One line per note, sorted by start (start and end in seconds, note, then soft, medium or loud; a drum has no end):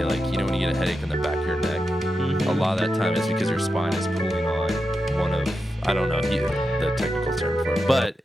0.00 0.33 C4 medium
0.00 0.36 E4 medium
0.10 0.47 B1 medium
0.10 snare medium
0.10 hi-hat pedal medium
0.10 ride medium
0.34 0.84 C4 medium
0.34 0.84 E4 medium
0.34 ride soft
0.48 0.85 C2 medium
0.48 ride medium
0.73 snare soft
0.86 1.23 D2 medium
0.86 snare medium
0.86 hi-hat pedal medium
0.86 ride medium
1.14 2.62 F#4 medium
1.14 2.62 A4 medium
1.24 1.62 D#2 medium
1.24 ride medium
1.63 2.00 F2 medium
1.63 snare medium
1.63 hi-hat pedal medium
1.63 ride medium
1.88 ride soft
2.01 2.39 F#2 medium
2.01 ride medium
2.39 2.77 G#2 medium
2.39 snare medium
2.39 hi-hat pedal medium
2.39 ride medium
2.64 ride soft
2.78 3.15 A2 medium
2.78 3.03 E4 medium
2.78 3.03 A4 medium
2.78 ride medium
3.04 3.39 A4 medium
3.04 3.43 C#5 loud
3.16 3.53 A2 medium
3.16 snare medium
3.16 hi-hat pedal medium
3.16 ride medium
3.40 3.55 G4 medium
3.40 3.55 B4 medium
3.40 ride medium
3.55 3.92 G2 medium
3.55 3.91 E4 medium
3.55 3.95 G4 medium
3.92 4.30 F#2 medium
3.92 snare medium
3.92 hi-hat pedal medium
3.92 ride medium
3.97 4.18 E4 medium
3.97 4.18 A4 medium
4.16 5.43 A4 medium
4.16 5.44 C#5 medium
4.16 ride soft
4.30 4.69 E2 medium
4.30 ride medium
4.69 5.07 A1 medium
4.69 snare medium
4.69 hi-hat pedal medium
4.69 ride medium
4.94 ride soft
5.07 5.45 C#2 medium
5.07 ride medium
5.46 5.83 A1 medium
5.46 snare medium
5.46 hi-hat pedal medium
5.46 ride medium
5.84 6.22 B1 medium
5.84 ride medium
5.88 6.10 F#4 medium
5.88 6.12 B4 medium
6.13 6.47 B4 medium
6.13 6.51 D5 medium
6.23 6.61 C#2 medium
6.23 snare medium
6.23 hi-hat pedal medium
6.23 ride medium
6.48 6.97 A4 medium
6.48 6.98 C#5 loud
6.48 kick medium
6.48 crash medium
6.62 6.99 B1 medium
6.99 7.37 A1 medium
6.99 7.24 F#4 medium
6.99 7.24 B4 medium
6.99 snare medium
6.99 hi-hat pedal medium
6.99 ride medium
7.26 7.38 F#4 medium
7.26 7.40 A4 medium
7.37 7.75 E2 medium
7.37 7.63 G#4 medium
7.37 7.63 B4 medium
7.37 ride medium
7.65 8.00 B4 medium
7.65 8.04 D5 loud
7.76 8.06 F#2 medium
7.76 snare medium
7.76 hi-hat pedal medium
7.76 ride medium
8.01 ride soft